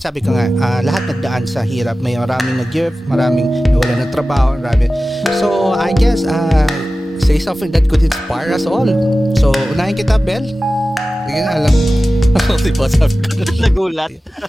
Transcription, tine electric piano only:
0.21 3.05 G#2 medium
0.21 3.06 F#3 medium
0.27 3.08 B3 medium
0.27 3.09 A#4 medium
3.07 5.19 C#3 medium
3.07 5.21 B3 medium
3.13 5.22 E4 medium
3.13 3.21 D5 medium
3.23 4.89 D#5 medium
4.90 5.23 D#5 medium
5.23 5.96 G3 medium
5.23 5.96 F4 medium
5.23 5.97 A4 medium
5.23 5.59 F5 medium
5.28 5.98 B4 medium
5.62 5.94 G5 medium
5.93 8.41 F#3 medium
5.93 8.42 C#4 medium
5.99 8.44 E4 medium
5.99 8.45 A#4 medium
8.45 8.82 F#3 medium
8.45 8.82 C#4 soft
8.45 8.83 E4 soft
8.50 8.84 A#4 medium
8.79 11.62 B2 medium
8.79 11.64 G#3 medium
8.85 11.65 D#4 medium
8.85 11.67 C#5 medium
10.62 10.95 G#5 medium
10.97 11.30 F#5 medium
11.33 11.66 D#5 medium
11.64 13.76 G#2 medium
11.64 13.77 F#3 medium
11.70 13.77 B3 medium
11.70 13.77 A#4 medium

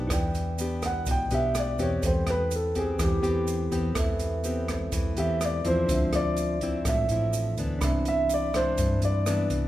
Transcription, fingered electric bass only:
0.11 1.03 E2 medium
1.07 1.29 B1 medium
1.31 1.76 B1 medium
1.79 2.02 E2 medium
2.03 2.96 E2 medium
3.00 3.22 E2 medium
3.24 3.69 E2 medium
3.72 3.94 E2 medium
3.96 4.88 E2 medium
4.92 5.15 E2 medium
5.17 5.62 E2 medium
5.65 5.87 E2 medium
5.89 6.81 D2 medium
6.85 7.08 A1 medium
7.10 7.54 A1 medium
7.57 7.80 D2 medium
7.82 8.74 C2 medium
8.78 9.00 G2 medium
9.02 9.47 G2 medium
9.50 9.68 C2 medium

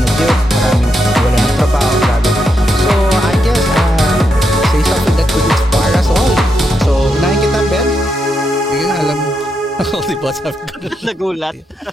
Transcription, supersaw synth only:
0.07 0.42 D#5 medium
0.07 0.42 F#5 loud
0.51 0.77 C5 medium
0.51 0.77 G#5 loud
0.83 1.51 D#5 medium
0.83 1.51 F#5 loud
1.59 1.77 F#4 medium
1.59 1.77 D#5 loud
1.81 2.16 F#4 medium
1.81 2.16 D#5 loud
2.24 2.51 F#4 medium
2.24 2.51 D#5 loud
2.57 3.25 F#4 medium
2.57 3.25 D#5 loud
3.33 3.50 A4 medium
3.33 3.51 C#5 loud
3.55 3.90 A4 medium
3.55 3.90 C#5 loud
3.98 4.24 F#4 medium
3.98 4.24 D#5 medium
4.31 4.98 A4 medium
4.31 4.98 C#5 loud
5.07 5.25 A4 medium
5.07 5.25 C#5 loud
5.29 5.64 A4 medium
5.29 5.64 C#5 loud
5.72 5.98 A4 medium
5.72 5.98 C#5 loud
6.05 6.72 F#4 medium
6.05 6.72 A4 loud
6.81 10.63 G#4 loud

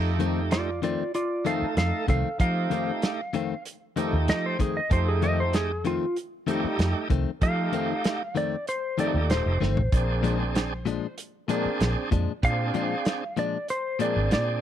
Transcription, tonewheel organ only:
0.00 0.70 A3 medium
0.00 0.70 D#4 medium
0.00 0.71 G4 medium
1.45 2.06 A3 medium
1.45 2.06 D#4 medium
1.45 2.07 A4 medium
2.39 3.21 A3 medium
2.39 3.21 D#4 medium
2.39 3.21 G4 medium
3.96 4.57 A3 medium
3.96 4.57 D#4 medium
3.96 4.58 G4 medium
4.90 5.71 A3 medium
4.90 5.72 D#4 medium
4.90 5.72 G4 medium
6.47 7.08 A3 medium
6.47 7.08 D#4 medium
6.47 7.09 G4 medium
7.41 8.22 A3 medium
7.41 8.23 D#4 medium
7.41 8.23 G4 medium
8.98 9.59 A3 medium
8.98 9.59 D#4 medium
8.98 9.59 G4 medium
9.92 10.73 C4 medium
9.92 10.74 D4 medium
9.92 10.74 G#4 medium
11.49 12.10 C4 medium
11.49 12.10 D4 medium
11.49 12.10 G#4 medium
12.42 13.24 C4 medium
12.42 13.24 D4 medium
12.42 13.24 G#4 medium
13.99 14.60 C4 medium
13.99 14.60 D4 medium
13.99 14.61 G#4 medium

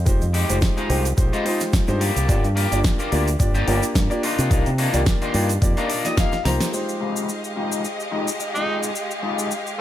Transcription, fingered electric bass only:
0.07 0.19 F1 medium
0.22 0.43 F2 medium
0.50 0.59 F1 medium
0.90 1.12 C2 medium
1.18 1.30 A#1 medium
1.88 2.10 G2 loud
2.16 2.26 C2 medium
2.29 2.41 G1 medium
2.44 2.65 G2 medium
2.72 2.82 G1 medium
3.12 3.35 D2 loud
3.40 3.62 G1 medium
3.68 3.80 G1 loud
3.95 4.07 G2 medium
4.39 4.48 C3 medium
4.51 4.63 C2 medium
4.67 4.88 C3 medium
4.94 5.04 C2 medium
5.34 5.57 G2 medium
5.62 5.74 F2 medium
6.45 6.57 C2 medium

